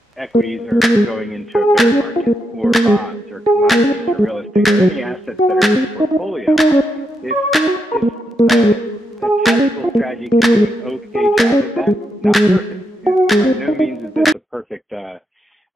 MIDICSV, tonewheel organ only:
0, 0, Header, 1, 2, 480
1, 0, Start_track
1, 0, Key_signature, -5, "minor"
1, 0, Tempo, 480000
1, 346, Time_signature, 4, 2, 24, 8
1, 14324, End_track
2, 0, Start_track
2, 0, Title_t, "Tonewheel organ"
2, 0, Program_c, 0, 16
2, 346, Note_on_c, 0, 58, 75
2, 407, Note_off_c, 0, 58, 0
2, 716, Note_on_c, 0, 58, 91
2, 801, Note_off_c, 0, 58, 0
2, 831, Note_on_c, 0, 58, 74
2, 952, Note_off_c, 0, 58, 0
2, 959, Note_on_c, 0, 56, 93
2, 1043, Note_off_c, 0, 56, 0
2, 1549, Note_on_c, 0, 68, 71
2, 1776, Note_off_c, 0, 68, 0
2, 1789, Note_on_c, 0, 58, 77
2, 1912, Note_off_c, 0, 58, 0
2, 1920, Note_on_c, 0, 61, 69
2, 2003, Note_off_c, 0, 61, 0
2, 2160, Note_on_c, 0, 65, 70
2, 2209, Note_off_c, 0, 65, 0
2, 2265, Note_on_c, 0, 58, 74
2, 2327, Note_off_c, 0, 58, 0
2, 2636, Note_on_c, 0, 58, 92
2, 2722, Note_off_c, 0, 58, 0
2, 2746, Note_on_c, 0, 58, 77
2, 2870, Note_off_c, 0, 58, 0
2, 2876, Note_on_c, 0, 56, 93
2, 2962, Note_off_c, 0, 56, 0
2, 3462, Note_on_c, 0, 68, 76
2, 3693, Note_off_c, 0, 68, 0
2, 3707, Note_on_c, 0, 58, 79
2, 3831, Note_off_c, 0, 58, 0
2, 3836, Note_on_c, 0, 61, 73
2, 3921, Note_off_c, 0, 61, 0
2, 4074, Note_on_c, 0, 65, 72
2, 4126, Note_off_c, 0, 65, 0
2, 4186, Note_on_c, 0, 56, 75
2, 4247, Note_off_c, 0, 56, 0
2, 4555, Note_on_c, 0, 56, 97
2, 4641, Note_off_c, 0, 56, 0
2, 4667, Note_on_c, 0, 56, 76
2, 4791, Note_off_c, 0, 56, 0
2, 4799, Note_on_c, 0, 54, 95
2, 4883, Note_off_c, 0, 54, 0
2, 5388, Note_on_c, 0, 66, 74
2, 5616, Note_off_c, 0, 66, 0
2, 5624, Note_on_c, 0, 56, 75
2, 5749, Note_off_c, 0, 56, 0
2, 5758, Note_on_c, 0, 60, 74
2, 5842, Note_off_c, 0, 60, 0
2, 5999, Note_on_c, 0, 63, 73
2, 6049, Note_off_c, 0, 63, 0
2, 6109, Note_on_c, 0, 63, 75
2, 6169, Note_off_c, 0, 63, 0
2, 6475, Note_on_c, 0, 63, 91
2, 6561, Note_off_c, 0, 63, 0
2, 6584, Note_on_c, 0, 63, 81
2, 6709, Note_off_c, 0, 63, 0
2, 6718, Note_on_c, 0, 61, 101
2, 6802, Note_off_c, 0, 61, 0
2, 7306, Note_on_c, 0, 73, 73
2, 7535, Note_off_c, 0, 73, 0
2, 7545, Note_on_c, 0, 63, 78
2, 7670, Note_off_c, 0, 63, 0
2, 7676, Note_on_c, 0, 66, 73
2, 7762, Note_off_c, 0, 66, 0
2, 7915, Note_on_c, 0, 70, 69
2, 7967, Note_off_c, 0, 70, 0
2, 8022, Note_on_c, 0, 58, 77
2, 8085, Note_off_c, 0, 58, 0
2, 8392, Note_on_c, 0, 58, 96
2, 8480, Note_off_c, 0, 58, 0
2, 8501, Note_on_c, 0, 58, 74
2, 8628, Note_off_c, 0, 58, 0
2, 8632, Note_on_c, 0, 56, 95
2, 8720, Note_off_c, 0, 56, 0
2, 9222, Note_on_c, 0, 68, 69
2, 9453, Note_off_c, 0, 68, 0
2, 9463, Note_on_c, 0, 58, 76
2, 9588, Note_off_c, 0, 58, 0
2, 9594, Note_on_c, 0, 61, 70
2, 9680, Note_off_c, 0, 61, 0
2, 9837, Note_on_c, 0, 65, 69
2, 9888, Note_off_c, 0, 65, 0
2, 9949, Note_on_c, 0, 58, 79
2, 10008, Note_off_c, 0, 58, 0
2, 10318, Note_on_c, 0, 58, 97
2, 10402, Note_off_c, 0, 58, 0
2, 10426, Note_on_c, 0, 58, 79
2, 10550, Note_off_c, 0, 58, 0
2, 10560, Note_on_c, 0, 56, 97
2, 10644, Note_off_c, 0, 56, 0
2, 11151, Note_on_c, 0, 68, 72
2, 11378, Note_off_c, 0, 68, 0
2, 11391, Note_on_c, 0, 58, 77
2, 11513, Note_off_c, 0, 58, 0
2, 11522, Note_on_c, 0, 61, 73
2, 11605, Note_off_c, 0, 61, 0
2, 11762, Note_on_c, 0, 65, 72
2, 11810, Note_off_c, 0, 65, 0
2, 11871, Note_on_c, 0, 56, 72
2, 11929, Note_off_c, 0, 56, 0
2, 12239, Note_on_c, 0, 56, 94
2, 12323, Note_off_c, 0, 56, 0
2, 12348, Note_on_c, 0, 56, 78
2, 12471, Note_off_c, 0, 56, 0
2, 12483, Note_on_c, 0, 54, 100
2, 12565, Note_off_c, 0, 54, 0
2, 13064, Note_on_c, 0, 66, 73
2, 13294, Note_off_c, 0, 66, 0
2, 13310, Note_on_c, 0, 56, 80
2, 13432, Note_off_c, 0, 56, 0
2, 13438, Note_on_c, 0, 60, 72
2, 13523, Note_off_c, 0, 60, 0
2, 13677, Note_on_c, 0, 63, 68
2, 13728, Note_off_c, 0, 63, 0
2, 13791, Note_on_c, 0, 63, 75
2, 13849, Note_off_c, 0, 63, 0
2, 14159, Note_on_c, 0, 63, 95
2, 14243, Note_off_c, 0, 63, 0
2, 14265, Note_on_c, 0, 63, 78
2, 14324, Note_off_c, 0, 63, 0
2, 14324, End_track
0, 0, End_of_file